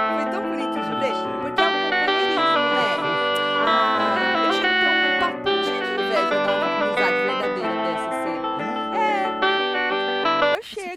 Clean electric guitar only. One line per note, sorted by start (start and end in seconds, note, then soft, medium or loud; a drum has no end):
0.00 0.74 A2 medium
0.00 0.25 C4 medium
0.00 0.59 A4 medium
0.09 0.74 A3 medium
0.09 0.43 E4 medium
0.26 0.74 C4 medium
0.43 0.74 E3 medium
0.43 0.75 E4 medium
0.60 0.75 A4 medium
0.75 1.40 A2 medium
0.75 1.73 D4 medium
0.75 0.91 A4 medium
0.92 1.09 A4 medium
1.09 1.73 F#3 medium
1.09 1.73 A4 medium
1.25 1.42 C3 medium
1.41 1.57 B2 medium
1.57 1.73 A2 medium
1.73 2.70 G2 medium
1.73 2.21 B3 medium
1.73 1.88 D4 medium
1.90 2.06 D4 medium
2.07 3.03 G3 medium
2.07 2.37 D4 medium
2.22 2.71 B3 medium
2.37 3.36 D3 medium
2.37 2.72 D4 medium
2.54 2.72 B4 medium
2.71 3.70 G2 medium
2.71 3.20 B3 medium
2.71 3.04 D4 medium
2.71 2.86 B4 medium
2.87 3.54 B4 medium
3.04 3.68 G3 medium
3.04 3.37 D4 medium
3.21 3.69 B3 medium
3.37 3.69 D3 medium
3.37 3.71 D4 medium
3.55 3.69 B4 medium
3.71 4.67 A2 medium
3.71 3.86 C4 medium
3.88 4.04 C4 medium
4.04 4.67 A3 medium
4.04 4.20 C4 medium
4.21 4.36 C4 medium
4.36 4.67 E3 medium
4.36 4.68 C4 medium
4.54 4.62 D4 medium
4.62 4.70 E4 medium
4.69 5.34 A2 medium
4.69 muted clean electric guitar stroke medium
4.86 5.02 D4 medium
5.02 5.65 F#3 medium
5.02 5.66 D4 medium
5.18 5.35 C3 medium
5.34 5.50 B2 medium
5.50 5.65 A2 medium
5.65 6.63 G2 medium
5.65 6.16 B3 medium
5.65 5.82 D4 medium
5.84 muted clean electric guitar stroke medium
6.00 6.97 G3 medium
6.17 6.63 B3 medium
6.32 7.61 D3 medium
6.32 6.65 D4 medium
6.49 6.81 B4 medium
6.64 7.45 G2 medium
6.64 7.61 B3 medium
6.64 6.97 D4 medium
6.82 7.62 B4 medium
6.98 7.62 G3 medium
6.98 7.64 D4 medium
7.46 7.62 G2 medium
7.63 8.58 A2 medium
7.63 8.10 C4 medium
7.63 7.94 E4 medium
7.63 7.78 A4 medium
7.79 8.43 A4 medium
7.95 8.59 A3 medium
7.95 8.26 E4 medium
8.11 8.59 C4 medium
8.26 8.58 E3 medium
8.26 8.35 D4 medium
8.35 8.60 E4 medium
8.44 8.59 A4 medium
8.59 9.23 A2 medium
8.59 9.07 D4 medium
8.59 8.75 A4 medium
8.76 8.93 A4 medium
8.93 9.57 F#3 medium
9.08 9.41 D4 medium
9.24 9.56 A2 medium
9.24 9.56 A4 medium
9.42 9.57 D4 medium
9.59 10.07 B3 medium
9.59 9.74 D4 medium
9.59 muted clean electric guitar stroke medium
9.75 9.90 D4 medium
9.90 10.55 G3 medium
9.90 10.23 D4 medium
10.08 10.55 B3 medium
10.23 10.55 D3 medium
10.23 10.55 D4 medium
10.41 10.55 B4 medium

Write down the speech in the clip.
Foi tão bonito Que de bonitinho. ver. Porque é o companheirismo, né? É fofo isso. Ah, eu chego a ter um- uma pontinha de inveja uma amizade verdadeira dessa, assim. É? Eu Você chego.